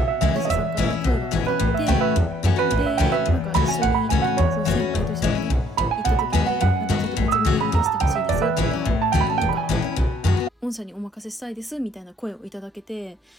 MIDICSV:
0, 0, Header, 1, 5, 480
1, 0, Start_track
1, 0, Key_signature, 4, "major"
1, 0, Tempo, 278552
1, 839, Time_signature, 4, 2, 24, 8
1, 18075, End_track
2, 0, Start_track
2, 0, Title_t, "Upright piano"
2, 0, Program_c, 0, 0
2, 134, Note_on_c, 0, 76, 87
2, 338, Note_off_c, 0, 76, 0
2, 364, Note_on_c, 0, 76, 86
2, 594, Note_off_c, 0, 76, 0
2, 608, Note_on_c, 0, 73, 83
2, 778, Note_on_c, 0, 75, 69
2, 813, Note_off_c, 0, 75, 0
2, 836, Note_off_c, 0, 73, 0
2, 861, Note_on_c, 0, 76, 105
2, 2245, Note_off_c, 0, 76, 0
2, 2525, Note_on_c, 0, 71, 90
2, 2986, Note_off_c, 0, 71, 0
2, 3005, Note_on_c, 0, 76, 79
2, 3233, Note_off_c, 0, 76, 0
2, 3245, Note_on_c, 0, 79, 87
2, 3459, Note_on_c, 0, 71, 89
2, 3462, Note_on_c, 0, 76, 93
2, 3473, Note_off_c, 0, 79, 0
2, 3689, Note_off_c, 0, 71, 0
2, 3700, Note_off_c, 0, 76, 0
2, 4457, Note_on_c, 0, 71, 107
2, 4911, Note_off_c, 0, 71, 0
2, 4930, Note_on_c, 0, 76, 85
2, 5127, Note_on_c, 0, 79, 94
2, 5154, Note_off_c, 0, 76, 0
2, 5367, Note_on_c, 0, 71, 80
2, 5372, Note_off_c, 0, 79, 0
2, 5375, Note_on_c, 0, 76, 102
2, 5602, Note_off_c, 0, 71, 0
2, 5617, Note_off_c, 0, 76, 0
2, 6110, Note_on_c, 0, 83, 109
2, 6343, Note_on_c, 0, 80, 88
2, 6344, Note_off_c, 0, 83, 0
2, 6576, Note_on_c, 0, 78, 113
2, 6581, Note_off_c, 0, 80, 0
2, 6796, Note_on_c, 0, 83, 92
2, 6817, Note_off_c, 0, 78, 0
2, 7047, Note_off_c, 0, 83, 0
2, 7051, Note_on_c, 0, 80, 81
2, 7267, Note_on_c, 0, 78, 96
2, 7295, Note_off_c, 0, 80, 0
2, 7523, Note_off_c, 0, 78, 0
2, 7531, Note_on_c, 0, 73, 105
2, 8473, Note_off_c, 0, 73, 0
2, 9950, Note_on_c, 0, 83, 95
2, 10185, Note_off_c, 0, 83, 0
2, 10186, Note_on_c, 0, 80, 93
2, 10418, Note_on_c, 0, 78, 94
2, 10424, Note_off_c, 0, 80, 0
2, 10660, Note_off_c, 0, 78, 0
2, 10661, Note_on_c, 0, 83, 98
2, 10899, Note_on_c, 0, 80, 94
2, 10901, Note_off_c, 0, 83, 0
2, 11139, Note_on_c, 0, 78, 87
2, 11140, Note_off_c, 0, 80, 0
2, 11372, Note_off_c, 0, 78, 0
2, 11397, Note_on_c, 0, 78, 102
2, 12329, Note_off_c, 0, 78, 0
2, 12549, Note_on_c, 0, 87, 73
2, 12581, Note_off_c, 0, 87, 0
2, 12619, Note_on_c, 0, 88, 105
2, 13074, Note_off_c, 0, 88, 0
2, 13108, Note_on_c, 0, 83, 90
2, 13326, Note_off_c, 0, 83, 0
2, 13347, Note_on_c, 0, 82, 95
2, 13541, Note_on_c, 0, 81, 89
2, 13566, Note_off_c, 0, 82, 0
2, 13782, Note_off_c, 0, 81, 0
2, 13799, Note_on_c, 0, 79, 93
2, 14031, Note_off_c, 0, 79, 0
2, 14051, Note_on_c, 0, 76, 93
2, 14278, Note_off_c, 0, 76, 0
2, 14283, Note_on_c, 0, 74, 96
2, 14503, Note_on_c, 0, 71, 92
2, 14506, Note_on_c, 0, 76, 101
2, 14514, Note_off_c, 0, 74, 0
2, 14957, Note_off_c, 0, 71, 0
2, 14978, Note_off_c, 0, 76, 0
2, 15535, Note_on_c, 0, 81, 97
2, 15702, Note_off_c, 0, 81, 0
2, 15716, Note_on_c, 0, 79, 100
2, 15862, Note_on_c, 0, 83, 88
2, 15874, Note_off_c, 0, 79, 0
2, 16022, Note_on_c, 0, 81, 80
2, 16026, Note_off_c, 0, 83, 0
2, 16159, Note_on_c, 0, 79, 105
2, 16186, Note_off_c, 0, 81, 0
2, 16335, Note_off_c, 0, 79, 0
2, 16350, Note_on_c, 0, 83, 86
2, 16491, Note_on_c, 0, 80, 92
2, 16511, Note_off_c, 0, 83, 0
2, 16972, Note_off_c, 0, 80, 0
2, 18075, End_track
3, 0, Start_track
3, 0, Title_t, "Steel-string acoustic guitar"
3, 0, Program_c, 1, 25
3, 0, Note_on_c, 1, 47, 88
3, 360, Note_on_c, 1, 52, 83
3, 375, Note_on_c, 1, 56, 92
3, 388, Note_on_c, 1, 61, 94
3, 395, Note_on_c, 1, 64, 99
3, 590, Note_off_c, 1, 52, 0
3, 595, Note_off_c, 1, 64, 0
3, 597, Note_off_c, 1, 56, 0
3, 604, Note_off_c, 1, 61, 0
3, 616, Note_on_c, 1, 64, 63
3, 656, Note_on_c, 1, 61, 51
3, 796, Note_off_c, 1, 47, 0
3, 838, Note_off_c, 1, 64, 0
3, 857, Note_off_c, 1, 61, 0
3, 863, Note_on_c, 1, 40, 90
3, 1329, Note_on_c, 1, 52, 88
3, 1339, Note_on_c, 1, 56, 90
3, 1352, Note_on_c, 1, 61, 97
3, 1363, Note_on_c, 1, 64, 102
3, 1537, Note_off_c, 1, 64, 0
3, 1553, Note_off_c, 1, 52, 0
3, 1558, Note_on_c, 1, 64, 60
3, 1559, Note_off_c, 1, 56, 0
3, 1565, Note_off_c, 1, 61, 0
3, 1597, Note_on_c, 1, 61, 48
3, 1761, Note_off_c, 1, 40, 0
3, 1788, Note_off_c, 1, 64, 0
3, 1798, Note_on_c, 1, 47, 83
3, 1807, Note_off_c, 1, 61, 0
3, 2259, Note_on_c, 1, 52, 76
3, 2267, Note_on_c, 1, 56, 83
3, 2283, Note_on_c, 1, 61, 97
3, 2295, Note_on_c, 1, 64, 94
3, 2492, Note_off_c, 1, 64, 0
3, 2498, Note_off_c, 1, 52, 0
3, 2502, Note_off_c, 1, 56, 0
3, 2509, Note_off_c, 1, 61, 0
3, 2512, Note_on_c, 1, 64, 54
3, 2553, Note_on_c, 1, 61, 45
3, 2708, Note_off_c, 1, 47, 0
3, 2744, Note_off_c, 1, 64, 0
3, 2749, Note_on_c, 1, 45, 89
3, 2765, Note_off_c, 1, 61, 0
3, 3215, Note_on_c, 1, 52, 84
3, 3235, Note_on_c, 1, 57, 98
3, 3248, Note_on_c, 1, 61, 100
3, 3255, Note_on_c, 1, 66, 94
3, 3663, Note_off_c, 1, 45, 0
3, 3681, Note_off_c, 1, 52, 0
3, 3691, Note_off_c, 1, 57, 0
3, 3697, Note_off_c, 1, 61, 0
3, 3700, Note_off_c, 1, 66, 0
3, 3721, Note_on_c, 1, 40, 89
3, 4187, Note_on_c, 1, 52, 77
3, 4204, Note_on_c, 1, 57, 91
3, 4216, Note_on_c, 1, 61, 87
3, 4225, Note_on_c, 1, 66, 96
3, 4392, Note_off_c, 1, 66, 0
3, 4413, Note_on_c, 1, 66, 62
3, 4421, Note_off_c, 1, 52, 0
3, 4429, Note_off_c, 1, 57, 0
3, 4435, Note_off_c, 1, 61, 0
3, 4463, Note_on_c, 1, 61, 46
3, 4629, Note_off_c, 1, 40, 0
3, 4653, Note_off_c, 1, 66, 0
3, 4662, Note_on_c, 1, 45, 87
3, 4678, Note_off_c, 1, 61, 0
3, 5136, Note_on_c, 1, 52, 100
3, 5153, Note_on_c, 1, 57, 92
3, 5166, Note_on_c, 1, 61, 100
3, 5176, Note_on_c, 1, 66, 104
3, 5352, Note_off_c, 1, 66, 0
3, 5372, Note_on_c, 1, 66, 57
3, 5375, Note_off_c, 1, 52, 0
3, 5383, Note_off_c, 1, 57, 0
3, 5390, Note_off_c, 1, 61, 0
3, 5410, Note_on_c, 1, 61, 49
3, 5580, Note_off_c, 1, 45, 0
3, 5609, Note_on_c, 1, 40, 87
3, 5613, Note_off_c, 1, 66, 0
3, 5632, Note_off_c, 1, 61, 0
3, 6100, Note_on_c, 1, 52, 83
3, 6114, Note_on_c, 1, 57, 90
3, 6132, Note_on_c, 1, 61, 86
3, 6141, Note_on_c, 1, 66, 100
3, 6327, Note_off_c, 1, 66, 0
3, 6337, Note_off_c, 1, 52, 0
3, 6344, Note_off_c, 1, 57, 0
3, 6348, Note_on_c, 1, 66, 59
3, 6353, Note_off_c, 1, 61, 0
3, 6383, Note_on_c, 1, 61, 45
3, 6533, Note_off_c, 1, 40, 0
3, 6581, Note_off_c, 1, 66, 0
3, 6598, Note_off_c, 1, 61, 0
3, 6599, Note_on_c, 1, 45, 91
3, 7068, Note_on_c, 1, 52, 93
3, 7079, Note_on_c, 1, 57, 98
3, 7095, Note_on_c, 1, 61, 95
3, 7111, Note_on_c, 1, 66, 107
3, 7288, Note_off_c, 1, 66, 0
3, 7301, Note_off_c, 1, 52, 0
3, 7306, Note_off_c, 1, 57, 0
3, 7309, Note_on_c, 1, 66, 57
3, 7315, Note_off_c, 1, 61, 0
3, 7356, Note_on_c, 1, 61, 49
3, 7508, Note_off_c, 1, 45, 0
3, 7542, Note_off_c, 1, 66, 0
3, 7544, Note_on_c, 1, 40, 90
3, 7565, Note_off_c, 1, 61, 0
3, 8017, Note_on_c, 1, 52, 79
3, 8031, Note_on_c, 1, 57, 82
3, 8055, Note_on_c, 1, 61, 91
3, 8061, Note_on_c, 1, 66, 97
3, 8242, Note_off_c, 1, 66, 0
3, 8256, Note_off_c, 1, 52, 0
3, 8263, Note_off_c, 1, 57, 0
3, 8263, Note_on_c, 1, 66, 60
3, 8275, Note_off_c, 1, 61, 0
3, 8300, Note_on_c, 1, 61, 45
3, 8462, Note_off_c, 1, 40, 0
3, 8499, Note_off_c, 1, 66, 0
3, 8518, Note_off_c, 1, 61, 0
3, 8529, Note_on_c, 1, 40, 92
3, 8994, Note_on_c, 1, 52, 91
3, 9001, Note_on_c, 1, 56, 99
3, 9026, Note_on_c, 1, 61, 95
3, 9029, Note_on_c, 1, 64, 105
3, 9200, Note_off_c, 1, 64, 0
3, 9220, Note_on_c, 1, 64, 56
3, 9225, Note_off_c, 1, 52, 0
3, 9229, Note_off_c, 1, 56, 0
3, 9241, Note_off_c, 1, 61, 0
3, 9267, Note_on_c, 1, 61, 48
3, 9434, Note_off_c, 1, 40, 0
3, 9458, Note_off_c, 1, 64, 0
3, 9480, Note_on_c, 1, 44, 81
3, 9482, Note_off_c, 1, 61, 0
3, 9934, Note_off_c, 1, 44, 0
3, 9961, Note_on_c, 1, 45, 85
3, 10415, Note_off_c, 1, 45, 0
3, 10425, Note_on_c, 1, 47, 91
3, 10907, Note_on_c, 1, 51, 83
3, 10916, Note_on_c, 1, 56, 90
3, 10935, Note_on_c, 1, 59, 107
3, 10948, Note_on_c, 1, 66, 94
3, 11118, Note_off_c, 1, 66, 0
3, 11139, Note_on_c, 1, 66, 56
3, 11142, Note_off_c, 1, 51, 0
3, 11147, Note_off_c, 1, 56, 0
3, 11156, Note_off_c, 1, 59, 0
3, 11175, Note_on_c, 1, 59, 45
3, 11343, Note_off_c, 1, 47, 0
3, 11378, Note_off_c, 1, 66, 0
3, 11383, Note_on_c, 1, 42, 86
3, 11396, Note_off_c, 1, 59, 0
3, 11870, Note_on_c, 1, 51, 78
3, 11886, Note_on_c, 1, 56, 97
3, 11891, Note_on_c, 1, 59, 93
3, 11904, Note_on_c, 1, 66, 94
3, 12104, Note_off_c, 1, 51, 0
3, 12107, Note_off_c, 1, 66, 0
3, 12112, Note_off_c, 1, 56, 0
3, 12115, Note_off_c, 1, 59, 0
3, 12128, Note_on_c, 1, 66, 65
3, 12166, Note_on_c, 1, 59, 47
3, 12302, Note_off_c, 1, 42, 0
3, 12349, Note_on_c, 1, 45, 91
3, 12353, Note_off_c, 1, 66, 0
3, 12372, Note_off_c, 1, 59, 0
3, 12832, Note_on_c, 1, 52, 93
3, 12842, Note_on_c, 1, 57, 88
3, 12861, Note_on_c, 1, 61, 100
3, 12864, Note_on_c, 1, 66, 108
3, 13033, Note_off_c, 1, 66, 0
3, 13053, Note_on_c, 1, 66, 57
3, 13065, Note_off_c, 1, 52, 0
3, 13070, Note_off_c, 1, 57, 0
3, 13080, Note_off_c, 1, 61, 0
3, 13101, Note_on_c, 1, 61, 45
3, 13266, Note_off_c, 1, 45, 0
3, 13296, Note_off_c, 1, 66, 0
3, 13308, Note_on_c, 1, 44, 81
3, 13320, Note_off_c, 1, 61, 0
3, 13769, Note_off_c, 1, 44, 0
3, 13788, Note_on_c, 1, 42, 84
3, 14249, Note_off_c, 1, 42, 0
3, 14286, Note_on_c, 1, 40, 93
3, 14761, Note_on_c, 1, 52, 86
3, 14771, Note_on_c, 1, 56, 97
3, 14789, Note_on_c, 1, 61, 99
3, 14801, Note_on_c, 1, 64, 98
3, 14990, Note_off_c, 1, 52, 0
3, 14991, Note_off_c, 1, 64, 0
3, 14996, Note_off_c, 1, 56, 0
3, 15005, Note_off_c, 1, 61, 0
3, 15012, Note_on_c, 1, 64, 52
3, 15049, Note_on_c, 1, 61, 51
3, 15195, Note_off_c, 1, 40, 0
3, 15236, Note_off_c, 1, 64, 0
3, 15255, Note_off_c, 1, 61, 0
3, 15257, Note_on_c, 1, 45, 89
3, 15726, Note_on_c, 1, 52, 89
3, 15748, Note_on_c, 1, 57, 82
3, 15761, Note_on_c, 1, 61, 91
3, 15772, Note_on_c, 1, 66, 93
3, 15948, Note_off_c, 1, 66, 0
3, 15954, Note_off_c, 1, 52, 0
3, 15965, Note_off_c, 1, 57, 0
3, 15968, Note_on_c, 1, 66, 60
3, 15971, Note_off_c, 1, 61, 0
3, 16020, Note_on_c, 1, 61, 46
3, 16161, Note_off_c, 1, 45, 0
3, 16195, Note_off_c, 1, 66, 0
3, 16221, Note_off_c, 1, 61, 0
3, 16223, Note_on_c, 1, 40, 93
3, 16695, Note_on_c, 1, 52, 95
3, 16708, Note_on_c, 1, 56, 92
3, 16717, Note_on_c, 1, 61, 92
3, 16736, Note_on_c, 1, 64, 102
3, 16905, Note_off_c, 1, 64, 0
3, 16919, Note_off_c, 1, 52, 0
3, 16926, Note_off_c, 1, 56, 0
3, 16926, Note_on_c, 1, 64, 64
3, 16930, Note_off_c, 1, 61, 0
3, 16960, Note_on_c, 1, 61, 50
3, 17125, Note_off_c, 1, 40, 0
3, 17154, Note_off_c, 1, 64, 0
3, 17169, Note_on_c, 1, 47, 84
3, 17171, Note_off_c, 1, 61, 0
3, 17643, Note_on_c, 1, 51, 81
3, 17659, Note_on_c, 1, 56, 82
3, 17673, Note_on_c, 1, 59, 79
3, 17690, Note_on_c, 1, 66, 96
3, 17849, Note_off_c, 1, 66, 0
3, 17870, Note_on_c, 1, 66, 60
3, 17874, Note_off_c, 1, 51, 0
3, 17882, Note_off_c, 1, 56, 0
3, 17889, Note_off_c, 1, 59, 0
3, 17920, Note_on_c, 1, 59, 48
3, 18075, Note_off_c, 1, 47, 0
3, 18075, Note_off_c, 1, 59, 0
3, 18075, Note_off_c, 1, 66, 0
3, 18075, End_track
4, 0, Start_track
4, 0, Title_t, "Upright bass"
4, 0, Program_c, 2, 32
4, 374, Note_on_c, 2, 37, 89
4, 563, Note_off_c, 2, 37, 0
4, 856, Note_on_c, 2, 28, 90
4, 1045, Note_off_c, 2, 28, 0
4, 1334, Note_on_c, 2, 32, 94
4, 1522, Note_off_c, 2, 32, 0
4, 1805, Note_on_c, 2, 35, 97
4, 1997, Note_off_c, 2, 35, 0
4, 2288, Note_on_c, 2, 32, 82
4, 2478, Note_off_c, 2, 32, 0
4, 2766, Note_on_c, 2, 33, 87
4, 2957, Note_off_c, 2, 33, 0
4, 3252, Note_on_c, 2, 37, 90
4, 3440, Note_off_c, 2, 37, 0
4, 3726, Note_on_c, 2, 40, 105
4, 3917, Note_off_c, 2, 40, 0
4, 4195, Note_on_c, 2, 42, 90
4, 4390, Note_off_c, 2, 42, 0
4, 4681, Note_on_c, 2, 33, 96
4, 4873, Note_off_c, 2, 33, 0
4, 5158, Note_on_c, 2, 37, 101
4, 5352, Note_off_c, 2, 37, 0
4, 5649, Note_on_c, 2, 40, 99
4, 5838, Note_off_c, 2, 40, 0
4, 6122, Note_on_c, 2, 37, 93
4, 6314, Note_off_c, 2, 37, 0
4, 6606, Note_on_c, 2, 33, 91
4, 6796, Note_off_c, 2, 33, 0
4, 7083, Note_on_c, 2, 37, 97
4, 7275, Note_off_c, 2, 37, 0
4, 7566, Note_on_c, 2, 40, 99
4, 7757, Note_off_c, 2, 40, 0
4, 8035, Note_on_c, 2, 30, 94
4, 8230, Note_off_c, 2, 30, 0
4, 8511, Note_on_c, 2, 28, 95
4, 8708, Note_off_c, 2, 28, 0
4, 8987, Note_on_c, 2, 32, 98
4, 9186, Note_off_c, 2, 32, 0
4, 9472, Note_on_c, 2, 35, 97
4, 9669, Note_off_c, 2, 35, 0
4, 9959, Note_on_c, 2, 32, 88
4, 10153, Note_off_c, 2, 32, 0
4, 10440, Note_on_c, 2, 35, 91
4, 10634, Note_off_c, 2, 35, 0
4, 10920, Note_on_c, 2, 39, 102
4, 11114, Note_off_c, 2, 39, 0
4, 11415, Note_on_c, 2, 42, 99
4, 11603, Note_off_c, 2, 42, 0
4, 11883, Note_on_c, 2, 44, 92
4, 12076, Note_off_c, 2, 44, 0
4, 12362, Note_on_c, 2, 33, 92
4, 12556, Note_off_c, 2, 33, 0
4, 12841, Note_on_c, 2, 37, 95
4, 13035, Note_off_c, 2, 37, 0
4, 13320, Note_on_c, 2, 40, 99
4, 13515, Note_off_c, 2, 40, 0
4, 13812, Note_on_c, 2, 37, 92
4, 14002, Note_off_c, 2, 37, 0
4, 14288, Note_on_c, 2, 28, 97
4, 14480, Note_off_c, 2, 28, 0
4, 14780, Note_on_c, 2, 32, 97
4, 14967, Note_off_c, 2, 32, 0
4, 15271, Note_on_c, 2, 33, 102
4, 15454, Note_off_c, 2, 33, 0
4, 15749, Note_on_c, 2, 38, 92
4, 15933, Note_off_c, 2, 38, 0
4, 16219, Note_on_c, 2, 28, 94
4, 16408, Note_off_c, 2, 28, 0
4, 16693, Note_on_c, 2, 32, 97
4, 16884, Note_off_c, 2, 32, 0
4, 17183, Note_on_c, 2, 35, 97
4, 17371, Note_off_c, 2, 35, 0
4, 17649, Note_on_c, 2, 42, 87
4, 17843, Note_off_c, 2, 42, 0
4, 18075, End_track
5, 0, Start_track
5, 0, Title_t, "Muted upright bass strokes"
5, 138, Note_on_c, 9, 29, 71
5, 310, Note_off_c, 9, 29, 0
5, 611, Note_on_c, 9, 29, 68
5, 784, Note_off_c, 9, 29, 0
5, 1102, Note_on_c, 9, 29, 67
5, 1275, Note_off_c, 9, 29, 0
5, 1585, Note_on_c, 9, 29, 67
5, 1758, Note_off_c, 9, 29, 0
5, 2048, Note_on_c, 9, 29, 71
5, 2220, Note_off_c, 9, 29, 0
5, 2533, Note_on_c, 9, 29, 67
5, 2705, Note_off_c, 9, 29, 0
5, 3021, Note_on_c, 9, 29, 62
5, 3193, Note_off_c, 9, 29, 0
5, 3482, Note_on_c, 9, 29, 70
5, 3654, Note_off_c, 9, 29, 0
5, 3966, Note_on_c, 9, 29, 68
5, 4139, Note_off_c, 9, 29, 0
5, 4431, Note_on_c, 9, 29, 68
5, 4603, Note_off_c, 9, 29, 0
5, 4920, Note_on_c, 9, 29, 63
5, 5092, Note_off_c, 9, 29, 0
5, 5401, Note_on_c, 9, 29, 62
5, 5574, Note_off_c, 9, 29, 0
5, 5886, Note_on_c, 9, 29, 70
5, 6058, Note_off_c, 9, 29, 0
5, 6365, Note_on_c, 9, 29, 74
5, 6538, Note_off_c, 9, 29, 0
5, 6838, Note_on_c, 9, 29, 62
5, 7010, Note_off_c, 9, 29, 0
5, 7323, Note_on_c, 9, 29, 66
5, 7495, Note_off_c, 9, 29, 0
5, 7809, Note_on_c, 9, 29, 72
5, 7981, Note_off_c, 9, 29, 0
5, 8273, Note_on_c, 9, 29, 70
5, 8446, Note_off_c, 9, 29, 0
5, 8759, Note_on_c, 9, 29, 63
5, 8931, Note_off_c, 9, 29, 0
5, 9224, Note_on_c, 9, 29, 67
5, 9396, Note_off_c, 9, 29, 0
5, 9705, Note_on_c, 9, 29, 69
5, 9877, Note_off_c, 9, 29, 0
5, 10206, Note_on_c, 9, 29, 67
5, 10378, Note_off_c, 9, 29, 0
5, 10682, Note_on_c, 9, 29, 65
5, 10854, Note_off_c, 9, 29, 0
5, 11169, Note_on_c, 9, 29, 69
5, 11341, Note_off_c, 9, 29, 0
5, 11651, Note_on_c, 9, 29, 70
5, 11823, Note_off_c, 9, 29, 0
5, 12123, Note_on_c, 9, 29, 70
5, 12296, Note_off_c, 9, 29, 0
5, 12608, Note_on_c, 9, 29, 61
5, 12780, Note_off_c, 9, 29, 0
5, 13073, Note_on_c, 9, 29, 66
5, 13246, Note_off_c, 9, 29, 0
5, 13557, Note_on_c, 9, 29, 72
5, 13729, Note_off_c, 9, 29, 0
5, 14049, Note_on_c, 9, 29, 67
5, 14221, Note_off_c, 9, 29, 0
5, 14534, Note_on_c, 9, 29, 65
5, 14707, Note_off_c, 9, 29, 0
5, 15025, Note_on_c, 9, 29, 66
5, 15197, Note_off_c, 9, 29, 0
5, 15509, Note_on_c, 9, 29, 72
5, 15681, Note_off_c, 9, 29, 0
5, 15981, Note_on_c, 9, 29, 71
5, 16154, Note_off_c, 9, 29, 0
5, 16463, Note_on_c, 9, 29, 64
5, 16636, Note_off_c, 9, 29, 0
5, 16942, Note_on_c, 9, 29, 70
5, 17114, Note_off_c, 9, 29, 0
5, 17413, Note_on_c, 9, 29, 71
5, 17585, Note_off_c, 9, 29, 0
5, 17902, Note_on_c, 9, 29, 71
5, 18074, Note_off_c, 9, 29, 0
5, 18075, End_track
0, 0, End_of_file